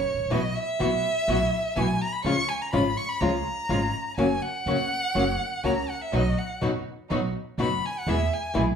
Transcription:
0.00 0.34 C#5 medium
0.14 0.19 G#1 medium
0.20 0.25 A1 medium
0.25 0.31 A#1 medium
0.30 0.52 B1 medium
0.30 0.40 B2 medium
0.30 0.40 E3 medium
0.30 0.51 B3 medium
0.30 0.40 B3 medium
0.30 0.51 E4 medium
0.30 0.40 E4 medium
0.30 0.52 F#4 medium
0.30 0.40 F#4 medium
0.30 0.57 D#5 medium
0.56 1.78 E5 loud
0.79 1.00 B1 medium
0.79 0.89 B2 medium
0.79 0.89 E3 medium
0.79 1.00 B3 medium
0.79 0.89 B3 medium
0.79 1.00 E4 medium
0.79 0.89 E4 medium
0.79 1.00 F#4 medium
0.79 0.89 F#4 medium
1.28 1.48 B1 medium
1.28 1.37 B2 medium
1.28 1.37 E3 medium
1.28 1.48 B3 medium
1.28 1.37 B3 medium
1.28 1.48 E4 medium
1.28 1.38 E4 medium
1.28 1.49 F#4 medium
1.28 1.38 F#4 medium
1.76 1.97 B1 medium
1.76 1.85 B2 medium
1.76 1.85 E3 medium
1.76 1.97 B3 medium
1.76 1.86 B3 medium
1.76 1.97 E4 medium
1.76 1.86 E4 medium
1.76 1.97 F#4 medium
1.76 1.86 F#4 medium
1.76 2.03 G#5 medium
2.01 2.14 A#5 medium
2.13 2.24 B5 medium
2.24 2.45 C#2 medium
2.24 2.34 C#3 medium
2.24 2.34 F3 medium
2.24 2.45 G#3 medium
2.24 2.34 G#3 medium
2.24 2.45 C#4 medium
2.24 2.34 C#4 medium
2.24 2.45 F4 medium
2.24 2.35 F4 medium
2.24 2.50 C#6 loud
2.49 2.63 G#5 medium
2.62 2.73 A#5 medium
2.73 2.94 G#1 medium
2.73 2.82 C#3 medium
2.73 2.82 F3 medium
2.73 2.93 G#3 medium
2.73 2.82 G#3 medium
2.73 2.93 C#4 medium
2.73 2.82 C#4 medium
2.73 2.93 F4 medium
2.73 2.82 F4 medium
2.73 2.98 B5 medium
2.97 3.11 C#6 medium
3.09 3.22 B5 medium
3.21 3.41 C#2 loud
3.21 3.30 C#3 medium
3.21 3.30 F3 medium
3.21 3.42 G#3 medium
3.21 3.31 G#3 medium
3.21 3.42 C#4 medium
3.21 3.31 C#4 medium
3.21 3.42 F4 medium
3.21 3.31 F4 medium
3.21 4.17 A#5 medium
3.69 3.90 G#1 medium
3.69 3.78 C#3 medium
3.69 3.79 F3 medium
3.69 3.90 G#3 medium
3.69 3.78 G#3 medium
3.69 3.90 C#4 medium
3.69 3.79 C#4 medium
3.69 3.90 F4 medium
3.69 3.79 F4 medium
4.17 4.38 F#1 medium
4.17 4.27 C#3 medium
4.17 4.27 F#3 medium
4.17 4.38 A#3 medium
4.17 4.27 A#3 medium
4.17 4.38 C#4 medium
4.17 4.27 C#4 medium
4.17 4.38 F#4 medium
4.17 4.27 F#4 loud
4.17 4.44 G#5 medium
4.43 5.67 F#5 loud
4.66 4.87 C#2 medium
4.66 4.75 C#3 medium
4.66 4.76 F#3 medium
4.66 4.87 A#3 medium
4.66 4.76 A#3 medium
4.66 4.87 C#4 medium
4.66 4.76 C#4 medium
4.66 4.87 F#4 medium
4.66 4.76 F#4 medium
5.15 5.35 F#1 medium
5.15 5.24 C#3 medium
5.15 5.24 F#3 medium
5.15 5.35 A#3 medium
5.15 5.24 A#3 medium
5.15 5.35 C#4 medium
5.15 5.24 C#4 medium
5.15 5.35 F#4 medium
5.15 5.24 F#4 medium
5.64 5.84 C#2 medium
5.64 5.73 C#3 medium
5.64 5.73 F#3 medium
5.64 5.84 A#3 medium
5.64 5.73 A#3 medium
5.64 5.84 C#4 medium
5.64 5.73 C#4 medium
5.64 5.84 F#4 medium
5.64 5.73 F#4 medium
5.64 5.91 A#5 medium
5.90 6.03 F#5 medium
6.02 6.16 E5 medium
6.12 6.33 B1 medium
6.12 6.21 B2 medium
6.12 6.22 F#3 medium
6.12 6.33 B3 medium
6.12 6.22 B3 medium
6.12 6.33 D#4 medium
6.12 6.22 D#4 medium
6.12 6.33 F#4 medium
6.12 6.22 F#4 medium
6.12 6.40 D#5 medium
6.38 6.62 F#5 medium
6.61 6.82 F#1 medium
6.61 6.70 B2 medium
6.61 6.70 F#3 medium
6.61 6.82 B3 medium
6.61 6.71 B3 medium
6.61 6.82 D#4 medium
6.61 6.71 D#4 medium
6.61 6.82 F#4 medium
6.61 6.71 F#4 loud
7.10 7.31 B1 medium
7.10 7.19 B2 medium
7.10 7.19 F#3 medium
7.10 7.30 B3 medium
7.10 7.19 B3 medium
7.10 7.30 D#4 medium
7.10 7.19 D#4 medium
7.10 7.30 F#4 medium
7.10 7.20 F#4 medium
7.58 7.79 F#1 medium
7.58 7.67 B2 medium
7.58 7.67 F#3 medium
7.58 7.79 B3 medium
7.58 7.68 B3 medium
7.58 7.79 D#4 medium
7.58 7.68 D#4 medium
7.58 7.79 F#4 medium
7.58 7.68 F#4 medium
7.58 7.88 B5 medium
7.86 8.01 G#5 medium
7.99 8.11 F#5 medium
8.07 8.27 E2 medium
8.07 8.16 B2 medium
8.07 8.16 E3 medium
8.07 8.16 G#3 medium
8.07 8.27 B3 medium
8.07 8.16 B3 medium
8.07 8.28 E4 medium
8.07 8.16 E4 medium
8.07 8.28 G#4 medium
8.07 8.35 E5 medium
8.34 8.57 G#5 medium
8.54 8.75 B1 medium
8.54 8.63 B2 medium
8.54 8.64 E3 medium
8.54 8.64 G#3 medium
8.54 8.75 B3 medium
8.54 8.64 B3 medium
8.54 8.64 E4 medium
8.54 8.75 E4 medium
8.54 8.75 G#4 medium

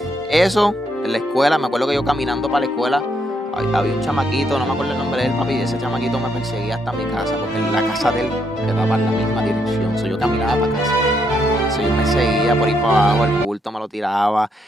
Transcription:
0.00 0.12 F1 soft
0.00 0.11 F2 soft
0.00 0.31 A4 soft
0.00 0.31 C5 soft
0.00 0.31 F5 soft
0.32 0.75 A#1 soft
0.32 0.75 A#2 soft
0.32 1.91 D4 soft
0.32 1.92 F4 soft
0.32 0.44 A#4 medium
0.60 0.88 A4 soft
0.86 1.37 C4 medium
0.86 1.16 G4 medium
0.86 1.27 D5 soft
0.86 1.27 F5 soft
1.15 1.43 F4 medium
1.41 1.95 A#3 soft
1.41 1.69 G4 medium
1.41 1.81 D5 soft
1.41 1.81 F5 soft
1.41 1.82 F5 soft
1.67 1.96 F4 medium
1.95 2.38 A#1 medium
1.95 2.38 A#2 medium
1.95 2.49 G3 soft
1.95 4.06 C4 medium
1.95 3.02 D#4 medium
1.95 3.52 G4 medium
2.49 2.75 C4 medium
2.49 2.89 C5 soft
2.49 2.89 D#5 soft
2.49 2.89 G5 soft
2.76 2.84 A#3 soft
3.02 3.29 A3 soft
3.02 3.42 C5 medium
3.02 3.42 D#5 medium
3.02 3.42 G5 medium
3.29 3.56 G3 soft
3.56 4.05 A1 medium
3.56 4.06 A2 medium
3.56 4.09 C4 medium
3.56 4.06 F4 medium
3.56 3.85 G4 medium
3.56 4.06 C5 soft
3.56 4.06 F5 medium
3.83 4.08 F4 medium
4.09 4.64 G1 soft
4.09 4.64 G2 medium
4.09 4.63 A#3 medium
4.09 4.60 A#3 soft
4.09 4.62 D#4 medium
4.09 4.60 G4 medium
4.09 4.64 A#4 medium
4.09 4.63 D#5 soft
4.09 4.64 G5 soft
4.63 5.20 F1 soft
4.63 5.20 F2 soft
4.63 5.19 A3 soft
4.63 5.16 A3 soft
4.63 4.76 D4 medium
4.63 6.60 F4 soft
4.63 5.21 C5 soft
4.63 5.20 F5 soft
4.63 5.20 A5 soft
4.92 5.20 C4 soft
5.20 6.69 A#1 soft
5.20 6.69 A#2 soft
5.20 6.03 A#2 soft
5.20 6.64 A#3 soft
5.20 5.80 C4 medium
5.20 6.60 D4 soft
5.20 5.77 D5 soft
5.20 5.77 F5 soft
5.20 5.77 A#5 soft
5.78 6.35 A#3 soft
5.78 6.70 D5 soft
5.78 6.70 F5 soft
5.78 6.70 A#5 soft
6.92 7.41 A1 medium
6.92 7.41 A2 medium
6.92 7.18 C4 medium
6.92 7.99 C4 soft
6.92 10.17 E4 soft
6.92 7.44 A4 soft
6.92 7.00 C5 medium
6.92 6.99 C5 medium
6.92 7.01 C5 soft
7.19 7.47 D4 medium
7.19 7.27 C5 soft
7.19 7.47 D5 medium
7.47 7.96 A1 medium
7.47 7.96 A2 soft
7.47 8.02 E4 medium
7.47 7.56 C5 soft
7.47 8.02 C5 medium
7.47 8.02 E5 medium
7.76 7.84 C5 soft
8.02 8.50 G#1 soft
8.02 8.50 G#2 medium
8.02 8.57 B3 soft
8.02 8.30 D4 medium
8.02 8.58 B4 soft
8.02 8.29 D5 medium
8.02 8.10 E5 soft
8.29 8.38 B3 medium
8.29 8.56 B4 medium
8.29 8.38 B4 soft
8.29 8.38 E5 soft
8.56 9.05 A1 medium
8.56 9.05 A2 medium
8.56 9.91 A3 medium
8.56 10.18 C4 medium
8.56 9.91 A4 medium
8.56 9.92 A4 medium
8.56 9.13 C5 medium
8.56 8.64 E5 soft
8.85 8.93 E5 soft
9.11 9.60 A1 medium
9.11 9.60 A2 medium
9.11 9.69 D5 medium
9.11 9.20 E5 soft
9.39 9.47 E5 soft
9.66 10.14 A1 medium
9.66 10.15 A2 medium
9.66 9.95 C5 soft
9.66 9.75 E5 soft
9.93 10.23 B4 medium
9.93 10.02 E5 soft
10.20 10.68 D2 medium
10.20 10.98 D3 medium
10.20 10.69 D3 medium
10.20 13.24 A3 medium
10.20 10.46 F4 medium
10.20 11.27 F4 medium
10.20 10.76 A4 medium
10.20 10.29 F5 medium
10.20 10.46 F5 medium
10.20 10.30 F5 medium
10.48 10.75 A4 medium
10.48 10.57 F5 soft
10.48 10.56 A5 medium
10.48 10.75 A5 medium
10.75 11.22 D2 medium
10.75 11.22 D3 medium
10.75 11.28 B4 medium
10.75 11.03 D5 medium
10.75 10.85 F5 medium
10.75 11.28 B5 medium
11.02 11.30 F5 medium
11.02 11.11 F5 soft
11.28 11.75 C#2 medium
11.28 11.75 C#3 medium
11.28 11.82 G4 medium
11.28 11.54 A4 medium
11.28 11.81 E5 medium
11.28 11.38 G5 medium
11.28 11.55 A5 medium
11.55 11.82 G4 medium
11.55 11.81 G5 medium
11.55 11.65 G5 soft
11.81 12.29 D2 medium
11.81 12.29 D3 medium
11.81 12.86 F4 medium
11.81 13.24 F4 medium
11.81 12.90 D5 medium
11.81 12.86 F5 medium
11.81 12.89 F5 medium
11.81 11.91 F5 medium
12.10 12.18 F5 soft
12.35 12.82 D2 medium
12.35 12.82 D3 medium
12.35 12.44 F5 medium
12.63 12.71 F5 medium
12.88 13.35 D2 medium
12.88 13.35 D3 medium
12.88 12.97 G4 medium
12.88 13.23 B4 medium
12.88 12.97 F5 medium
12.88 13.14 G5 medium
12.88 13.15 G5 medium
13.15 13.41 F4 medium
13.15 13.23 F5 soft
13.15 13.41 F5 medium
13.15 13.42 F5 medium
13.41 13.45 A1 medium
13.41 13.45 A2 medium
13.41 13.45 C4 medium
13.41 13.45 D4 medium
13.41 13.45 F#4 medium
13.41 13.45 D5 medium
13.41 13.45 F#5 medium

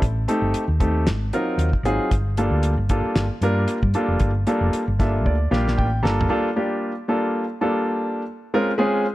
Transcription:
0.02 0.26 A1 loud
0.02 kick medium
0.02 closed hi-hat medium
0.28 0.63 A3 medium
0.28 0.63 C4 medium
0.28 0.63 D#4 medium
0.28 0.63 G4 medium
0.28 0.63 A4 medium
0.28 closed hi-hat medium
0.42 0.53 G1 medium
0.54 muted fingered electric bass stroke soft
0.54 closed hi-hat medium
0.68 1.08 D#2 medium
0.80 1.07 A3 medium
0.80 1.06 C4 medium
0.80 1.07 D#4 medium
0.80 1.07 G4 medium
0.80 1.06 A4 medium
0.80 kick medium
0.80 closed hi-hat medium
1.06 1.30 G#1 medium
1.06 snare medium
1.06 closed hi-hat medium
1.33 1.68 F#3 medium
1.33 1.68 C4 medium
1.33 1.68 D#4 medium
1.33 1.68 F4 medium
1.33 1.68 A#4 medium
1.33 closed hi-hat medium
1.58 1.71 D#2 medium
1.58 closed hi-hat medium
1.73 kick medium
1.83 1.97 G#1 medium
1.83 2.11 F#3 medium
1.83 2.11 C4 medium
1.83 2.11 D#4 medium
1.83 2.11 F4 medium
1.83 2.12 G#4 medium
1.83 closed hi-hat medium
2.11 2.48 G1 medium
2.11 kick loud
2.11 closed hi-hat medium
2.37 2.73 G3 medium
2.37 2.72 A#3 medium
2.37 2.73 D4 medium
2.37 2.73 F4 medium
2.37 2.73 A4 medium
2.37 closed hi-hat medium
2.51 2.75 D2 medium
2.63 closed hi-hat medium
2.78 3.02 G1 medium
2.89 3.25 G3 medium
2.89 3.25 A#3 medium
2.89 3.25 D4 medium
2.89 3.25 F4 medium
2.89 3.25 A4 medium
2.89 kick medium
2.89 closed hi-hat medium
3.15 3.29 G1 medium
3.15 snare loud
3.15 closed hi-hat medium
3.41 3.65 G2 medium
3.41 3.77 G3 medium
3.41 3.77 A#3 medium
3.41 3.77 D4 medium
3.41 3.77 F4 medium
3.41 3.78 A#4 medium
3.41 closed hi-hat soft
3.68 closed hi-hat medium
3.83 3.93 G2 medium
3.83 kick medium
3.94 4.30 G3 medium
3.94 4.30 A#3 medium
3.94 4.30 D4 medium
3.94 4.30 F4 medium
3.94 4.30 A4 medium
3.94 closed hi-hat soft
4.08 4.19 F1 medium
4.19 4.44 G1 medium
4.19 kick loud
4.19 closed hi-hat medium
4.47 4.82 G3 medium
4.47 4.82 A#3 medium
4.47 4.82 D4 medium
4.47 4.82 F4 medium
4.47 4.82 A4 medium
4.47 closed hi-hat medium
4.61 4.72 F1 medium
4.73 closed hi-hat medium
4.88 5.26 G1 medium
4.99 5.34 G3 medium
4.99 5.34 A#3 medium
4.99 5.34 D4 medium
4.99 5.34 F4 medium
4.99 5.34 A4 medium
4.99 5.24 E5 medium
4.99 kick medium
4.99 snare soft
4.99 closed hi-hat medium
5.26 5.49 D2 medium
5.26 5.50 D5 medium
5.26 kick medium
5.51 5.75 A#1 medium
5.51 5.86 G3 medium
5.51 5.86 A#3 medium
5.51 5.86 D4 medium
5.51 5.86 F4 medium
5.51 5.87 G4 medium
5.51 5.76 F5 medium
5.51 snare medium
5.68 snare medium
5.78 6.02 A1 medium
5.78 6.02 G5 medium
5.78 kick medium
6.03 6.27 G1 medium
6.03 6.28 G3 medium
6.03 6.27 A#3 medium
6.03 6.28 D4 medium
6.03 6.28 F4 medium
6.03 6.28 A4 medium
6.03 6.28 A#5 medium
6.03 snare medium
6.21 floor tom medium
6.29 6.48 G3 medium
6.29 6.48 A#3 medium
6.29 6.48 D4 medium
6.29 6.48 F4 medium
6.29 6.48 A4 medium
6.56 6.91 G3 medium
6.56 6.91 A#3 medium
6.56 6.91 D4 medium
6.56 6.91 F4 medium
6.56 6.91 G4 medium
7.08 7.43 G3 medium
7.08 7.44 A#3 medium
7.08 7.44 D4 medium
7.08 7.44 F4 medium
7.08 7.44 A4 medium
7.61 8.22 G3 medium
7.61 8.22 A#3 medium
7.61 8.22 D4 medium
7.61 8.22 F4 medium
7.61 8.22 A4 medium
8.54 8.70 G#3 medium
8.54 8.70 C4 medium
8.54 8.70 C#4 medium
8.54 8.70 F4 medium
8.54 8.70 A#4 medium
8.78 9.05 G#3 medium
8.78 9.05 C4 medium
8.78 9.05 C#4 medium
8.78 9.05 F4 medium
8.78 9.05 G#4 medium

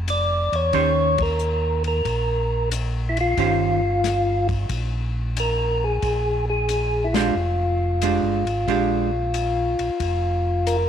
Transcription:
0.00 0.49 F1 medium
0.08 0.56 D5 medium
0.08 hi-hat pedal medium
0.08 ride medium
0.52 0.72 E2 medium
0.52 1.22 C#5 loud
0.52 ride soft
0.73 2.02 D#2 medium
0.73 1.14 D#3 medium
0.73 1.15 C#4 medium
0.73 1.15 G4 medium
0.73 1.15 C5 medium
0.73 kick soft
0.73 ride soft
1.18 1.83 A#4 medium
1.18 kick medium
1.18 ride medium
1.39 hi-hat pedal medium
1.84 2.69 A#4 medium
1.84 ride soft
2.05 3.34 A#1 medium
2.05 kick soft
2.05 ride soft
2.71 hi-hat pedal medium
2.71 ride medium
3.09 3.18 E4 medium
3.17 4.47 F4 loud
3.17 ride soft
3.37 4.66 G1 medium
3.37 3.79 D#3 medium
3.37 3.80 C#4 medium
3.37 3.79 G4 medium
3.37 3.80 C5 medium
3.37 kick soft
3.37 ride medium
4.04 snare soft
4.04 hi-hat pedal medium
4.04 ride medium
4.49 kick soft
4.49 ride soft
4.69 5.98 A#1 medium
4.69 kick soft
4.69 ride medium
5.37 5.85 A#4 medium
5.37 hi-hat pedal soft
5.37 ride medium
5.84 6.45 G#4 medium
6.02 7.31 A#1 medium
6.02 kick soft
6.02 ride soft
6.50 7.07 G#4 medium
6.69 hi-hat pedal soft
6.69 ride medium
7.04 7.14 E4 medium
7.13 7.34 G#3 medium
7.13 7.34 D4 medium
7.13 10.77 F4 medium
7.13 7.34 G4 medium
7.13 snare medium
7.13 ride medium
7.35 8.20 F1 medium
8.02 8.43 G#3 medium
8.02 8.44 D4 medium
8.02 8.44 G4 medium
8.02 hi-hat pedal medium
8.02 ride medium
8.23 8.44 G1 medium
8.45 8.66 G#1 medium
8.45 ride soft
8.68 9.76 A#1 medium
8.68 9.09 G#3 medium
8.68 9.10 D4 medium
8.68 9.10 G4 medium
8.68 kick soft
8.68 ride soft
9.34 hi-hat pedal soft
9.34 ride medium
9.79 9.90 A#1 soft
9.79 ride soft
10.00 10.89 F1 medium
10.00 kick soft
10.00 ride medium
10.67 10.89 A#4 medium
10.67 hi-hat pedal soft
10.67 ride medium

